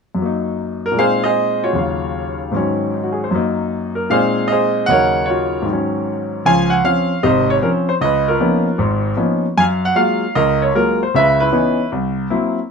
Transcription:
0.15 0.95 F#2 soft
0.15 0.97 F#3 soft
0.22 0.99 A#3 soft
0.22 1.01 D#4 medium
0.86 0.99 A#4 medium
0.92 1.73 A#2 soft
0.92 1.75 G#3 soft
0.99 1.76 C4 soft
0.99 1.78 D#4 soft
0.99 1.24 G#4 medium
0.99 1.24 C5 medium
0.99 1.25 F5 medium
1.23 1.73 G#4 medium
1.23 1.73 C5 medium
1.23 1.64 D#5 medium
1.64 2.38 F4 soft
1.64 2.37 F#4 soft
1.64 2.37 C#5 medium
1.73 2.53 D#2 soft
1.73 2.54 C#3 soft
1.73 2.54 F#3 soft
1.78 2.55 F5 medium
2.52 3.31 G#2 medium
2.52 3.32 D#3 soft
2.52 3.31 F#3 soft
2.56 3.33 C#4 medium
2.94 3.11 D#4 soft
3.03 3.20 F#4 soft
3.12 3.25 G#4 soft
3.24 3.37 C5 soft
3.31 4.10 F#2 medium
3.31 4.10 F#3 soft
3.31 4.11 A#3 soft
3.36 4.10 D#4 medium
3.95 4.08 A#4 medium
4.10 4.88 A#2 medium
4.10 4.88 G#3 medium
4.10 4.89 C4 medium
4.10 4.88 D#4 medium
4.10 4.51 G#4 medium
4.10 4.51 C5 medium
4.10 4.51 F5 medium
4.48 4.89 D#5 medium
4.52 4.87 G#4 medium
4.52 4.87 C5 medium
4.86 5.66 D#2 soft
4.86 5.67 C#3 soft
4.86 5.67 F#3 soft
4.86 5.67 D#4 medium
4.86 5.28 F#5 medium
4.91 5.64 A#4 medium
4.91 5.24 C#5 medium
5.26 5.63 C#5 medium
5.30 5.65 F4 soft
5.30 5.65 F#4 medium
5.62 6.42 G#2 medium
5.62 6.44 D#3 medium
5.69 6.46 F#3 soft
5.69 6.48 C#4 medium
6.45 6.79 C#2 medium
6.45 6.79 F3 medium
6.45 6.83 F5 medium
6.45 6.72 G#5 loud
6.70 6.84 F#5 medium
6.84 7.11 F3 soft
6.84 7.11 C4 soft
6.84 7.11 C#4 soft
6.84 7.25 F5 medium
7.23 7.57 G#1 medium
7.23 7.57 C3 medium
7.23 7.87 C5 medium
7.23 7.47 D#5 medium
7.50 7.55 C#5 medium
7.62 7.89 F3 soft
7.62 7.89 C4 soft
7.62 7.90 C#4 medium
7.62 7.68 A#4 medium
7.89 7.94 C5 medium
8.01 8.35 C#2 medium
8.01 8.77 B4 medium
8.01 8.28 D#5 medium
8.28 9.03 F4 soft
8.28 8.76 A#4 medium
8.40 8.67 F3 medium
8.40 8.67 A#3 medium
8.40 8.67 B3 soft
8.40 8.68 C#4 soft
8.40 8.68 D#4 medium
8.78 9.13 G#1 medium
8.78 9.13 G#2 medium
9.17 9.45 F3 soft
9.17 9.45 A#3 soft
9.17 9.45 B3 soft
9.17 9.45 C#4 soft
9.17 9.45 D#4 medium
9.57 9.91 F#2 medium
9.57 9.94 F5 medium
9.57 9.63 G#5 loud
9.85 9.98 F#5 medium
9.95 10.23 F#3 medium
9.95 10.23 G#3 soft
9.95 10.23 A#3 soft
9.95 10.24 F4 medium
9.95 10.36 F5 medium
10.35 10.69 C#2 medium
10.35 10.74 A#4 medium
10.35 10.62 D#5 medium
10.62 10.75 C#5 medium
10.75 11.02 F#3 medium
10.75 11.02 G#3 soft
10.75 11.02 A#3 soft
10.75 11.02 F4 medium
10.75 10.99 A#4 medium
11.03 11.14 C5 medium
11.14 11.48 C#2 medium
11.14 11.48 C#3 medium
11.14 11.39 B4 medium
11.14 11.41 E5 medium
11.40 11.89 E4 medium
11.40 11.88 B4 medium
11.52 11.80 E3 medium
11.52 11.80 B3 soft
11.52 11.80 C#4 soft
11.52 11.80 D#4 medium
11.92 12.26 C2 medium
12.30 12.58 F#3 soft
12.30 12.58 A#3 soft
12.30 12.58 C4 soft
12.30 12.58 E4 medium

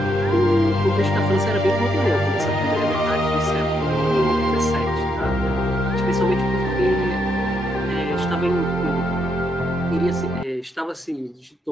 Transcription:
0.00 2.37 G1 medium
0.00 0.96 G2 medium
0.00 2.37 G2 medium
0.00 2.43 G2 medium
0.00 0.45 G3 soft
0.00 0.98 A#3 soft
0.00 0.51 F4 soft
0.00 0.51 G4 soft
0.00 5.19 G4 medium
0.00 5.19 A#4 medium
0.00 0.30 C5 medium
0.00 5.18 F5 medium
0.00 0.32 G5 medium
0.05 1.45 G4 medium
0.29 0.85 A#3 soft
0.29 0.64 A#4 medium
0.29 1.68 A#4 medium
0.29 1.00 C6 loud
0.53 1.92 F4 medium
0.65 1.20 G4 soft
0.65 0.99 C5 medium
0.76 1.22 D3 medium
0.99 1.56 D3 soft
0.99 2.63 A#3 medium
0.99 2.41 D5 medium
0.99 2.05 A#5 medium
1.23 2.16 D3 soft
1.34 1.91 G4 medium
1.46 2.86 G4 soft
1.69 2.26 A#3 soft
1.69 3.10 A#4 medium
1.93 3.33 F4 soft
2.04 2.40 G4 medium
2.04 2.42 A5 medium
2.17 2.43 D3 soft
2.40 3.77 D#2 medium
2.40 5.18 D#2 medium
2.40 5.19 D#2 medium
2.40 5.25 D#3 medium
2.40 3.82 D#5 medium
2.40 2.76 A#5 medium
2.64 3.81 A#3 soft
2.76 3.32 G4 soft
2.76 2.96 C6 medium
2.87 4.27 G4 medium
2.95 3.13 D6 medium
3.10 3.67 A#3 soft
3.10 4.50 A#4 medium
3.10 3.57 D#6 loud
3.34 4.74 F4 soft
3.46 4.03 G4 soft
3.58 4.04 D#4 soft
3.81 4.38 A#2 soft
3.81 5.44 A#3 medium
3.81 4.52 C5 medium
3.81 4.89 C6 loud
4.05 4.97 D#4 soft
4.16 4.73 G4 soft
4.28 5.68 G4 medium
4.51 5.08 A#3 soft
4.51 5.93 A#4 medium
4.51 5.21 A#4 medium
4.76 8.66 F4 medium
4.87 5.22 G4 soft
4.87 5.21 A#5 medium
4.99 5.25 D#4 soft
5.21 6.62 C2 medium
5.21 8.08 C2 medium
5.21 8.15 C3 medium
5.21 10.43 G4 medium
5.21 8.08 A#4 medium
5.21 5.93 A#4 medium
5.21 10.43 C5 medium
5.21 5.95 F5 medium
5.45 6.65 A#3 soft
5.58 6.16 G4 soft
5.70 7.13 G4 soft
5.93 6.52 A#3 soft
5.93 6.30 G4 medium
5.93 7.37 A#4 medium
5.93 6.67 A#5 medium
6.18 7.61 C4 soft
6.31 6.66 F4 medium
6.31 6.88 G4 soft
6.42 6.88 G3 soft
6.65 7.24 G2 soft
6.65 8.15 A#3 soft
6.65 7.02 A#4 medium
6.65 7.77 A5 medium
6.90 7.86 G3 soft
7.02 7.39 G4 medium
7.02 7.61 G4 soft
7.14 9.09 G4 soft
7.38 7.97 A#3 soft
7.38 8.12 F4 medium
7.38 8.15 A#4 soft
7.63 8.35 C4 soft
7.75 8.12 G4 soft
7.75 8.12 G5 medium
7.87 10.43 G3 soft
8.11 10.43 F1 medium
8.11 9.55 F2 soft
8.11 10.43 F2 medium
8.11 10.43 F3 medium
8.11 10.43 A4 medium
8.11 10.43 A4 soft
8.11 10.43 F5 medium
8.36 9.58 C4 soft
8.49 9.08 G4 soft
8.61 10.08 A4 soft
8.86 9.45 A3 soft
8.86 10.32 C5 soft
9.10 10.43 G4 soft
9.23 9.82 G4 soft
9.35 9.83 A3 soft
9.59 10.19 C3 soft
9.59 10.43 C4 soft
9.84 10.43 A3 soft
9.96 10.43 G4 soft
10.09 10.43 A4 soft
10.34 10.43 A3 soft
10.34 10.43 C5 soft

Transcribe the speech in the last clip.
O contexto da França era bem turbulento nessa primeira metade do século XVII, tá? Especialmente porque é, estava em, em iria se, é, estava se